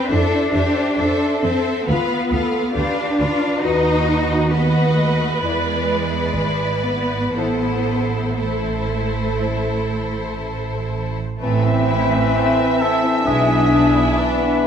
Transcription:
Already playing: viola section B4
0.09 double bass section F2, cello section D4, french horn section E4 A4, violin section A4 C5 E5, viola section A4
0.53 double bass section F2, viola section G4, violin section A4 C5 E5
0.98 double bass section F2, violin section A4 C5 E5, viola section A4
1.43 double bass section F2, cello section C4, violin section A4 C5 E5
1.87 double bass section D2, cello section B3, french horn section F4 B4, violin section F4 B4 F5, viola section B4
2.31 double bass section D2, violin section F4 B4 F5, viola section A4
2.75 double bass section D2, cello section D4, violin section F4 B4 F5, viola section G4
3.20 double bass section D2, viola section F4, violin section F4 B4 F5
3.63 double bass section D#2, cello section D#4, viola section F#4, violin section F#4 B4 D#5, french horn section F#4 B4
4.52 cello section B3, violin section F#4 B4 D#5, viola section B4
4.97 cello section A3
5.42 double bass section E2, cello section G#3, violin section E4 B4 D5, french horn section E4 D5
6.36 double bass section G#1, viola section B4
6.85 cello section B3
7.36 double bass section A1, cello section B3, violin section E4 A4 C5, french horn section E4 C5, viola section A4
8.39 cello section A3, violin section E4 A4 C5
9.40 french horn section E4 C5
11.41 double bass section A1, cello section A2, bassoon E3, violin section A3 E5, clarinet C4, viola section C4, french horn section C4 E4, cor anglais B4, flute section E5
11.66 violin section C4
11.89 violin section E4
12.13 violin section C4
12.36 violin section A3
12.59 violin section C4
12.80 violin section E4, cor anglais A4
13.05 violin section C4
13.26 double bass section B1, cello section B2, bassoon E3, violin section G#3, clarinet D4, viola section D4, french horn section D4, cor anglais G#4, flute section E5
13.50 violin section B3
13.74 violin section D4
13.96 violin section E4
14.17 bassoon E3, clarinet D4, violin section D4, cor anglais B4, flute section E5
14.41 violin section B3
14.63 violin section G#3

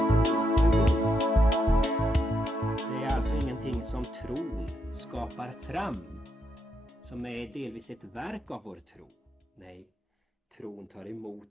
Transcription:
Already playing: analog synth pad A3 C#4 E4, tine electric piano C#4 E4 A4 E5
0.09 analog synth bass A1
0.25 closed hi-hat
0.57 analog synth bass A1, closed hi-hat
0.73 analog synth bass A1, tine electric piano C#4 E4 A4 C#5
0.87 kick, closed hi-hat
1.04 analog synth bass A1
1.21 closed hi-hat
1.36 analog synth bass A1
1.52 closed hi-hat
1.67 analog synth bass E1
1.83 tine electric piano C#4 E4 A4 E5, closed hi-hat
1.99 analog synth bass A1
2.15 tine electric piano C#4 E4 A4 E5, kick, closed hi-hat
2.30 analog synth bass A1
2.47 closed hi-hat
2.62 analog synth bass A1
2.78 closed hi-hat
3.09 analog synth bass A1, closed hi-hat
3.25 analog synth bass A1, tine electric piano C#4 E4 A4 C#5
3.41 kick, closed hi-hat
3.57 analog synth bass A1
3.73 kick, closed hi-hat
3.89 analog synth bass A1
4.04 closed hi-hat
4.20 analog synth bass E1
4.36 tine electric piano C#4 E4 A4 E5, closed hi-hat
4.52 analog synth bass A1
4.68 analog synth pad C#3 G#3 D#5, tine electric piano C#4 E4 G#4 D#5, kick, closed hi-hat
4.83 analog synth bass C#2
4.99 closed hi-hat
5.15 analog synth bass C#2
5.30 closed hi-hat
5.62 analog synth bass C#2, closed hi-hat
5.78 analog synth bass C#2, tine electric piano C#4 E4 G#4 C#5
5.94 kick, closed hi-hat
6.09 analog synth bass C#2
6.26 closed hi-hat
6.41 analog synth bass C#2
6.57 closed hi-hat
6.73 analog synth bass B1
6.89 tine electric piano C#4 E4 G#4 D#5, closed hi-hat
7.04 analog synth bass C#2
7.20 tine electric piano C#4 E4 G#4 D#5, kick, closed hi-hat
7.36 analog synth bass C#2
7.52 closed hi-hat
7.67 analog synth bass C#2
7.84 closed hi-hat
8.15 analog synth bass C#2, closed hi-hat
8.30 analog synth bass C#2, tine electric piano C#4 E4 G#4 C#5
8.46 kick, closed hi-hat
8.62 analog synth bass C#2
8.78 kick, closed hi-hat
8.94 analog synth bass G#1, tine electric piano C#4 E4 G#4 E5
9.10 tine electric piano C#4 E4 G#4 D#5, closed hi-hat
9.25 analog synth bass C#2
9.40 kick, closed hi-hat
9.57 analog synth bass G#1

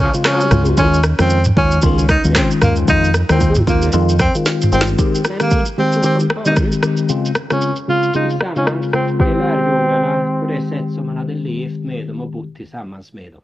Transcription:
0.00 tenor saxophone C#4
0.14 tine electric piano C#3 G#3 C4 F4, shaker
0.25 tenor saxophone C#4, cross-stick, clap, shaker
0.40 shaker
0.51 fingered electric bass C#2, tine electric piano C#3 G#3 C4 F4, cross-stick, mid tom, shaker
0.65 shaker
0.77 fingered electric bass D#2, tine electric piano D#3 G#3 C#4 F4, tenor saxophone C#4, kick, shaker
0.94 shaker
1.03 cross-stick, shaker
1.19 fingered electric bass F2, tine electric piano D#3 G#3 C#4 F4, tenor saxophone C4, cross-stick, shaker
1.30 shaker
1.44 mid tom, shaker
1.56 fingered electric bass D#2, tine electric piano D#3 G#3 C#4 F4, tenor saxophone C#4, kick
1.71 shaker
1.82 fingered electric bass C#2, tine electric piano D#3 G#3 C#4 F4, kick, shaker
1.99 shaker
2.09 tenor saxophone D#4, kick, cross-stick, shaker
2.24 fingered electric bass D#2, tine electric piano D#3 G#3 C#4 F4, shaker
2.35 tenor saxophone C4, kick, cross-stick, clap, shaker
2.51 shaker
2.62 fingered electric bass D#2, tine electric piano D#3 G#3 C#4 F4, tenor saxophone A#3, cross-stick, mid tom, shaker
2.76 shaker
2.88 fingered electric bass F2, tine electric piano D#3 G#3 C4 F4, tenor saxophone D#4, kick, shaker
3.05 shaker
3.14 cross-stick, shaker
3.29 fingered electric bass D#2, tine electric piano D#3 G#3 C4 F4, tenor saxophone C4, cross-stick, shaker
3.41 kick, shaker
3.55 mid tom, shaker
3.67 fingered electric bass D#2, tine electric piano D#3 G#3 C4 F4, tenor saxophone A#3, kick, shaker
3.82 shaker
3.92 fingered electric bass F2, tine electric piano D#3 G#3 C4 F4, shaker
4.09 shaker
4.19 tenor saxophone C4, kick, cross-stick, shaker
4.35 tine electric piano D#3 G#3 C4 F4, shaker
4.46 snare, shaker
4.61 mid tom, shaker
4.72 fingered electric bass G1, tine electric piano D#3 G#3 C4 F4, tenor saxophone C4, shaker
4.81 snare
4.87 shaker
4.98 tine electric piano D#3 G#3 C4 G4, kick, shaker
5.15 shaker
5.25 cross-stick, shaker
5.40 tine electric piano D#3 G#3 C4 G4, tenor saxophone A#3, cross-stick, shaker
5.51 kick, shaker
5.66 shaker
5.77 tine electric piano D#3 G#3 C4 G4, tenor saxophone C4
5.93 shaker
6.03 tine electric piano D#3 G#3 C4 G4, tenor saxophone C4, shaker
6.20 shaker
6.30 cross-stick
6.45 tine electric piano D#3 G#3 C4 G4, tenor saxophone D#4, shaker
6.56 kick, cross-stick, shaker
6.72 shaker
6.83 tine electric piano D#3 G#3 C4 G4, cross-stick, shaker
6.97 shaker
7.09 tine electric piano C#3 G#3 C4 F4, shaker
7.26 shaker
7.35 cross-stick, shaker
7.50 tine electric piano C#3 G#3 C4 F4, tenor saxophone C#4, cross-stick, shaker
7.62 shaker
7.76 shaker
7.88 tine electric piano C#3 G#3 C4 F4, tenor saxophone F4
8.03 shaker
8.14 tine electric piano C#3 G#3 C4 F4, tenor saxophone D#4, shaker
8.30 shaker
8.41 cross-stick
8.56 tine electric piano C#3 G#3 C4 F4, tenor saxophone C#4, shaker
8.67 cross-stick, shaker
8.83 shaker
8.93 tine electric piano C#3 G#3 C4 F4, tenor saxophone C4, cross-stick, shaker
9.08 shaker
9.19 tine electric piano D#3 G#3 C4 G4, tenor saxophone C4, kick

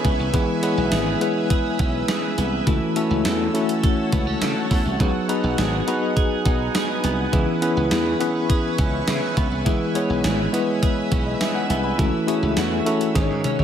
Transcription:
Already playing: clean electric guitar E3 C#4 G#4, tine electric piano B3 C#4 E4 G#4 A4 B4, ambient pad B4 E5 G#5 C#6
0.05 slap bass C#2, clean electric guitar B3, kick, closed hi-hat
0.19 slap bass C2
0.33 slap bass C#2, clean electric guitar E3, tine electric piano G#3 B3 E4 G#4 B4, ambient pad B4 E6, kick, closed hi-hat
0.62 tine electric piano G#3 B3 E4 G#4 B4, clean electric guitar C#4, closed hi-hat
0.77 slap bass B1
0.92 slap bass G#1, clean electric guitar G#4, snare, closed hi-hat, tambourine
1.21 tine electric piano G#3 B3 E4 G#4 B4, clean electric guitar C#4, closed hi-hat
1.50 clean electric guitar G#4, kick, closed hi-hat
1.79 slap bass B1, clean electric guitar C#4, kick, closed hi-hat
2.08 clean electric guitar G#4, snare, closed hi-hat, tambourine
2.38 slap bass C2, clean electric guitar B3, closed hi-hat
2.66 slap bass C#2, clean electric guitar E3, tine electric piano A3 C#4 E4 F#4 A4, ambient pad C#5 F#5 A5 E6, kick, closed hi-hat
2.96 tine electric piano A3 C#4 E4 F#4 A4, clean electric guitar C#4, closed hi-hat
3.11 slap bass C#2
3.25 slap bass E2, clean electric guitar A4, snare, closed hi-hat, tambourine
3.54 tine electric piano A3 C#4 E4 F#4 A4, clean electric guitar C#4, closed hi-hat
3.69 closed hi-hat
3.83 clean electric guitar A4, kick, closed hi-hat
4.12 slap bass C#2, clean electric guitar B3, kick, closed hi-hat
4.27 clean electric guitar C#4
4.41 slap bass C#3, clean electric guitar A4, snare, closed hi-hat, tambourine
4.71 slap bass E2, clean electric guitar A3, kick, open hi-hat
4.85 slap bass C2
4.99 slap bass C#2, clean electric guitar F#3, tine electric piano B3 D#4 F#4 G#4 B4, ambient pad B4 G#5 D#6, kick, closed hi-hat
5.28 tine electric piano B3 D#4 F#4 G#4 B4, clean electric guitar D#4, closed hi-hat
5.44 slap bass B1
5.58 slap bass G#1, clean electric guitar G#4, snare, closed hi-hat, tambourine
5.87 tine electric piano B3 D#4 F#4 G#4 B4, clean electric guitar D#4, closed hi-hat
6.16 clean electric guitar G#4, kick, closed hi-hat
6.45 slap bass B1, clean electric guitar D#4, kick, closed hi-hat
6.75 clean electric guitar G#4, snare, closed hi-hat, tambourine
7.04 slap bass C2, clean electric guitar B3, closed hi-hat
7.32 slap bass C#2, clean electric guitar E3, tine electric piano B3 C#4 E4 G#4 B4, ambient pad E5 G#5 C#6, kick, closed hi-hat
7.61 tine electric piano B3 C#4 E4 G#4 B4, clean electric guitar C#4, closed hi-hat
7.77 slap bass C#2
7.91 slap bass E2, clean electric guitar G#4, snare, closed hi-hat, tambourine
8.20 tine electric piano B3 C#4 E4 G#4 B4, clean electric guitar C#4, closed hi-hat
8.50 clean electric guitar G#4, kick, closed hi-hat
8.78 slap bass C#2, clean electric guitar C#4, kick, closed hi-hat
9.08 slap bass C#3, clean electric guitar G#4, snare, closed hi-hat, tambourine
9.37 slap bass C#2, clean electric guitar B3, kick, closed hi-hat
9.52 slap bass C2
9.65 slap bass C#2, clean electric guitar E3, tine electric piano G#3 B3 E4 G#4 B4, ambient pad E5 E6, kick, closed hi-hat
9.95 tine electric piano G#3 B3 E4 G#4 C#5, clean electric guitar C#4, closed hi-hat
10.10 slap bass B1
10.24 slap bass G#1, clean electric guitar G#4, snare, closed hi-hat, tambourine
10.53 tine electric piano G#3 B3 E4 G#4 B4, clean electric guitar C#4, closed hi-hat
10.83 clean electric guitar G#4, kick, closed hi-hat
11.12 slap bass B1, clean electric guitar C#4, kick, closed hi-hat
11.26 tine electric piano D#5
11.41 clean electric guitar G#4, tine electric piano E5, snare, closed hi-hat, tambourine
11.55 tine electric piano F#5
11.69 slap bass C2, clean electric guitar B3, tine electric piano G#5, closed hi-hat
11.84 tine electric piano B5
11.98 slap bass C#2, clean electric guitar E3, tine electric piano A3 C#4 E4 F#4 A4, ambient pad C#5 E5 F#5 E6, kick, closed hi-hat
12.27 tine electric piano A3 C#4 E4 F#4 G#4, clean electric guitar C#4, closed hi-hat
12.43 slap bass C#2
12.57 slap bass E2, clean electric guitar F#4, snare, closed hi-hat, tambourine
12.85 tine electric piano A3 C#4 E4 F#4 A4, clean electric guitar C#4, closed hi-hat
13.01 closed hi-hat
13.14 slap bass G#1, clean electric guitar D#3, tine electric piano G#3 C#4 D#4 G#4 C5, ambient pad D#5 G#5 D#6, kick, snare, closed hi-hat
13.22 tine electric piano C#5
13.30 slap bass G#2
13.44 clean electric guitar C#4, closed hi-hat, high tom
13.59 slap bass G#1, high tom

